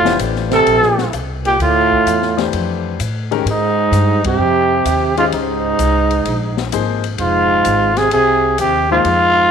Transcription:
Already playing: upright bass F1, trombone A2, trumpet F4
0.05 grand piano E3 A3 D4 G4 C5, snare
0.19 upright bass A1, hi-hat pedal, ride
0.36 snare
0.50 trombone C3, trumpet A4, snare, ride
0.67 upright bass A#1, ride
0.83 snare
0.98 snare
1.13 upright bass C2, hi-hat pedal, ride
1.44 trombone A#2, trumpet G4, ride
1.59 upright bass D2, trombone A2, trumpet F4, ride
1.92 kick
2.06 upright bass E2, hi-hat pedal, ride
2.22 snare
2.37 grand piano E3 A3 D4 G4 C5, snare, ride
2.53 upright bass F2, ride
3.00 upright bass A2, hi-hat pedal, ride
3.31 grand piano D#3 G#3 C#4 G4 A#4, ride
3.45 upright bass G#2, trombone G#2, ride
3.51 trumpet D#4
3.92 upright bass G2, hi-hat pedal, ride
4.24 trombone C3, trumpet G4, kick, ride
4.38 upright bass F2
4.85 upright bass D#2, hi-hat pedal, ride
5.17 trombone G#2, grand piano G#3 C#4 G4 C5 D#5, trumpet F4, ride
5.32 upright bass C#2, trombone G#2, trumpet D#4, ride
5.79 upright bass C2, hi-hat pedal, ride
6.11 ride
6.25 upright bass A#1, ride
6.57 snare
6.72 upright bass G#1, grand piano F3 A#3 D#4 G#4 C5, hi-hat pedal, ride
7.04 ride
7.18 upright bass F1, trombone G#2, trumpet F4, ride
7.65 upright bass G#1, hi-hat pedal, ride
7.97 trombone C3, trumpet G#4, snare, ride
8.11 upright bass C2, trombone C3, trumpet G#4, ride
8.58 upright bass D#2, trombone C3, trumpet G4, hi-hat pedal, ride
8.90 trombone G#2, grand piano F3 A#3 D#4 G#4 C5, trumpet F4
9.05 upright bass F2, ride

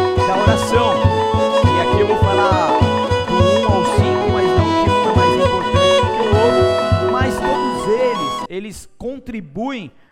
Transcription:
Already playing: steel-string acoustic guitar E4 F#4, fiddle F#4, tin whistle F#5
0.00 steel-string acoustic guitar B3
0.05 bodhran
0.15 steel-string acoustic guitar E3 B3 E4, fiddle B4, tin whistle B5, bodhran
0.19 steel-string acoustic guitar F#4
0.32 steel-string acoustic guitar E3 B3 E4 F#4, fiddle B4, tin whistle B5, bodhran
0.41 bodhran
0.45 steel-string acoustic guitar A2 A3 B3 C#4 E4, fiddle C#5, tin whistle C#6, bodhran
0.62 bodhran
0.67 steel-string acoustic guitar B3 E4, fiddle B4 C#5, tin whistle B5
0.72 steel-string acoustic guitar C#4, tin whistle C#6, bodhran
0.78 fiddle C#5
0.83 bodhran
0.92 steel-string acoustic guitar A3 B3 C#4 E4, bodhran
0.97 tin whistle B5
1.01 fiddle B4, tin whistle A5, bodhran
1.07 fiddle A4
1.14 steel-string acoustic guitar B3 C#4 E4
1.20 tin whistle B5, bodhran
1.31 steel-string acoustic guitar A3 C#4, tin whistle C#6, bodhran
1.35 steel-string acoustic guitar B3 E4, fiddle C#5
1.48 steel-string acoustic guitar A3 C#4, tin whistle C#6
1.52 steel-string acoustic guitar B3 E4, fiddle C#5
1.57 bodhran
1.62 steel-string acoustic guitar B3 D#4 F#4 C#5, fiddle B4, tin whistle B5, bodhran
1.80 bodhran
1.87 steel-string acoustic guitar D#4 F#4 C#5
1.91 fiddle G#4, tin whistle G#5, bodhran
2.01 bodhran
2.09 steel-string acoustic guitar B3 D#4 F#4 C#5, fiddle A4, tin whistle A5, bodhran
2.21 fiddle B4, tin whistle B5, bodhran
2.30 steel-string acoustic guitar D#4 F#4 C#5
2.38 bodhran
2.44 fiddle C#5
2.51 steel-string acoustic guitar B3 D#4 F#4 C#5, fiddle D#5, tin whistle D#6, bodhran
2.67 steel-string acoustic guitar B3 D#4 F#4 C#5, fiddle A4, tin whistle A5, bodhran
2.75 bodhran
2.80 steel-string acoustic guitar A2 A3 B3 C#4 E4, fiddle B4, tin whistle B5, bodhran
2.98 bodhran
3.03 steel-string acoustic guitar B3 C#4 E4, fiddle C#5, tin whistle C#6
3.09 fiddle B4, tin whistle B5, bodhran
3.19 bodhran
3.26 steel-string acoustic guitar A3 B3 C#4 E4, fiddle B4, tin whistle B5, bodhran
3.37 fiddle C#5, tin whistle C#6, bodhran
3.48 steel-string acoustic guitar B3 C#4 E4
3.56 bodhran
3.63 fiddle B4
3.68 steel-string acoustic guitar A3 B3 C#4, fiddle B4, tin whistle B5, bodhran
3.72 steel-string acoustic guitar E4
3.85 steel-string acoustic guitar A3 B3 C#4 E4, bodhran
3.90 fiddle G#4, tin whistle G#5, bodhran
3.96 steel-string acoustic guitar E2 B2 E3 G#3 B3 E4, fiddle F#4, tin whistle F#5, bodhran
4.15 bodhran
4.20 steel-string acoustic guitar E3 G#3 B3 E4, fiddle G#4, tin whistle G#5
4.27 fiddle F#4, tin whistle F#5, bodhran
4.37 bodhran
4.44 steel-string acoustic guitar E3 G#3 B3 E4, bodhran
4.56 fiddle E4, tin whistle E5, bodhran
4.64 steel-string acoustic guitar E3 G#3 B3 E4
4.85 steel-string acoustic guitar E3 G#3 B3 E4, fiddle B4, tin whistle B5, bodhran
5.02 steel-string acoustic guitar E3 G#3 B3 E4, fiddle A4
5.10 bodhran
5.14 steel-string acoustic guitar B2 D#3 A3 B3 F#4, fiddle B4, tin whistle B5, bodhran
5.33 bodhran
5.38 steel-string acoustic guitar A3 B3 F#4, fiddle C#5
5.45 fiddle B4, tin whistle B5, bodhran
5.53 bodhran
5.61 steel-string acoustic guitar D#3 A3 B3 F#4, fiddle B4, tin whistle B5, bodhran
5.74 fiddle C#5, tin whistle C#6, bodhran
5.82 steel-string acoustic guitar A3 B3 F#4
5.91 bodhran
5.98 fiddle B4, tin whistle B5
6.03 steel-string acoustic guitar D#3 A3 B3 F#4, tin whistle A5, bodhran
6.08 fiddle A4
6.20 steel-string acoustic guitar D#3 A3 B3 F#4, fiddle B4, tin whistle B5, bodhran
6.26 bodhran
6.32 steel-string acoustic guitar E2 B2 E3 G#3 B3 F#4, fiddle E5, tin whistle E6, bodhran
6.49 bodhran
6.56 steel-string acoustic guitar E3 G#3 B3 F#4
6.61 bodhran
6.70 bodhran
6.78 steel-string acoustic guitar E3 G#3 B3 F#4, bodhran
6.91 bodhran
7.01 steel-string acoustic guitar E3 G#3 B3 F#4
7.09 bodhran
7.21 steel-string acoustic guitar E3 G#3 B3 F#4, bodhran
7.38 steel-string acoustic guitar E3 G#3 B3, bodhran
7.42 steel-string acoustic guitar F#4, fiddle A5, bodhran
7.52 steel-string acoustic guitar E2 B2 E3 G#3 B3 E4, fiddle B5
7.75 steel-string acoustic guitar E3 G#3 B3 E4, fiddle C#6
7.84 fiddle B5
7.97 steel-string acoustic guitar E3 G#3 B3 E4
8.02 fiddle B5
8.15 fiddle C#6
8.19 steel-string acoustic guitar E3 G#3 B3 E4
8.39 steel-string acoustic guitar E3 G#3 B3, fiddle B5
8.43 fiddle B5

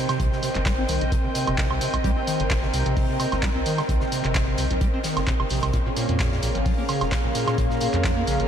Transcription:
Already playing: string machine C4 A#4 D#5, analog synth pad C5 G5
0.09 acid bass C3, snare, closed hi-hat, high woodblock
0.20 analog synth bass C2, acid bass C3, kick, closed hi-hat
0.32 acid bass C3, snare
0.43 acid bass C3, closed hi-hat, open hi-hat
0.55 analog synth bass G1, acid bass C2, clap, closed hi-hat
0.66 acid bass G3, kick, snare, clap, closed hi-hat
0.78 acid bass C4
0.88 analog synth bass C2, acid bass D#3, closed hi-hat, open hi-hat
1.01 analog synth bass A#1, acid bass C3, closed hi-hat
1.12 acid bass C3, kick, closed hi-hat
1.24 acid bass C3
1.35 acid bass C3, closed hi-hat, open hi-hat
1.47 analog synth bass G1, acid bass C3, closed hi-hat, high woodblock
1.58 acid bass C3, kick, snare, clap, closed hi-hat
1.71 analog synth bass C2, acid bass C3, high woodblock
1.81 acid bass C3, closed hi-hat, open hi-hat
1.94 acid bass C2, kick, closed hi-hat, high woodblock
2.04 analog synth bass C2, acid bass G3, kick, closed hi-hat
2.17 acid bass C4
2.27 acid bass D#3, closed hi-hat, open hi-hat
2.40 analog synth bass G1, acid bass C3, closed hi-hat
2.50 acid bass C3, kick, snare, clap, closed hi-hat
2.62 acid bass C3, snare
2.73 analog synth bass C2, acid bass C3, closed hi-hat, open hi-hat
2.86 analog synth bass A#1, acid bass C3, closed hi-hat
2.97 kick, closed hi-hat, open hi-hat
3.09 acid bass C3
3.20 acid bass C3, closed hi-hat, open hi-hat, high woodblock
3.32 analog synth bass G1, acid bass C2, snare, closed hi-hat, high woodblock
3.43 acid bass G3, kick, snare, clap, closed hi-hat
3.55 analog synth bass C2, acid bass C4
3.66 acid bass D#3, closed hi-hat, open hi-hat
3.78 acid bass C3, snare, closed hi-hat, high woodblock
3.89 analog synth bass C2, acid bass C3, kick, closed hi-hat
4.00 acid bass C3, snare
4.12 acid bass C3, closed hi-hat, open hi-hat
4.24 analog synth bass G1, acid bass C3, clap, closed hi-hat
4.35 acid bass C3, kick, snare, clap, closed hi-hat
4.47 acid bass C3
4.58 analog synth bass C2, acid bass C3, closed hi-hat, open hi-hat
4.71 analog synth bass A#1, acid bass C2, closed hi-hat
4.81 acid bass G3, kick, closed hi-hat
4.94 acid bass C4
5.04 acid bass D#3, snare, closed hi-hat, open hi-hat
5.17 analog synth bass G1, acid bass C3, snare, closed hi-hat, high woodblock
5.27 acid bass C3, kick, clap, closed hi-hat
5.40 analog synth bass G1, acid bass C3, high woodblock
5.50 analog synth bass A#1, acid bass C3, open hi-hat
5.63 analog synth bass C2, acid bass C3, kick, closed hi-hat, high woodblock
5.73 analog synth bass A#1, acid bass A#2, string machine A#3 C#4 G#4, analog synth pad A#4, kick, closed hi-hat
5.86 acid bass A#2
5.96 acid bass A#2, closed hi-hat, open hi-hat
6.01 analog synth pad F5
6.09 analog synth bass F2, acid bass A#2, closed hi-hat
6.19 acid bass A#2, kick, snare, clap, closed hi-hat
6.32 acid bass A#2, snare
6.43 analog synth bass A#1, acid bass A#2, closed hi-hat, open hi-hat
6.55 analog synth bass G#1, acid bass A#1, closed hi-hat
6.66 acid bass F3, kick, closed hi-hat, open hi-hat
6.78 acid bass A#3
6.89 acid bass C#3, closed hi-hat, open hi-hat, high woodblock
7.01 analog synth bass F1, acid bass A#2, snare, closed hi-hat, high woodblock
7.12 acid bass A#2, kick, snare, clap, closed hi-hat
7.24 analog synth bass A#1, acid bass A#2
7.35 acid bass A#2, closed hi-hat, open hi-hat
7.47 acid bass A#2, snare, closed hi-hat, high woodblock
7.58 analog synth bass A#1, acid bass A#2, kick, closed hi-hat
7.70 acid bass A#2, snare
7.81 acid bass A#2, closed hi-hat, open hi-hat
7.94 acid bass A#1, analog synth bass F2, clap, closed hi-hat
8.04 acid bass F3, kick, snare, clap, closed hi-hat
8.17 acid bass A#3
8.27 analog synth bass A#1, acid bass C#3, closed hi-hat, open hi-hat
8.40 analog synth bass G#1, acid bass A#2, closed hi-hat

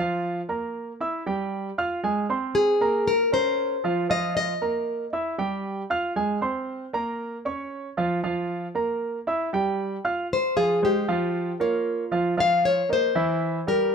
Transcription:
Already playing: grand piano F3 F4 F5
0.49 grand piano A#3 A#4 A#5
1.00 grand piano E4 E5 E6
1.26 grand piano G3 G4 G5
1.78 grand piano F4 F5 F6
2.03 grand piano G#3 G#4 G#5
2.29 grand piano C4 C5 C6
2.55 nylon-string guitar G#4
2.81 grand piano A#3 A#4 A#5
3.08 nylon-string guitar A#4
3.32 grand piano C#4 A#4 A#5, nylon-string guitar C5
3.84 grand piano F3 F4 F5
4.09 grand piano F3 F4 F5, nylon-string guitar D#5
4.37 nylon-string guitar D#5
4.62 grand piano A#3 A#4 A#5
5.13 grand piano E4 E5 E6
5.38 grand piano G3 G4 G5
5.90 grand piano F4 F5 F6
6.16 grand piano G#3 G#4 G#5
6.41 grand piano C4 C5 C6
6.93 grand piano A#3 A#4 A#5
7.45 grand piano C#4 C#5 C#6
7.97 grand piano F3 F4 F5
8.23 grand piano F3 F4 F5
8.75 grand piano A#3 A#4 A#5
9.27 grand piano E4 E5 E6
9.53 grand piano G3 G4 G5
10.05 grand piano F4 F5 F6
10.33 nylon-string guitar C5
10.56 grand piano F3 F4 F5, nylon-string guitar G#4
10.82 grand piano G#3 G#4 C5, nylon-string guitar G4
11.08 grand piano F3 F4 F5
11.60 grand piano A#3 A#4 C#5, nylon-string guitar F4
12.11 grand piano F3 F4 F5
12.37 grand piano F3 F4 F5, nylon-string guitar F5
12.65 nylon-string guitar C#5
12.89 grand piano A#3 A#4 D#5, nylon-string guitar C5
13.15 grand piano E3 E4 E5
13.67 grand piano G3 G4 A#4, nylon-string guitar A#4

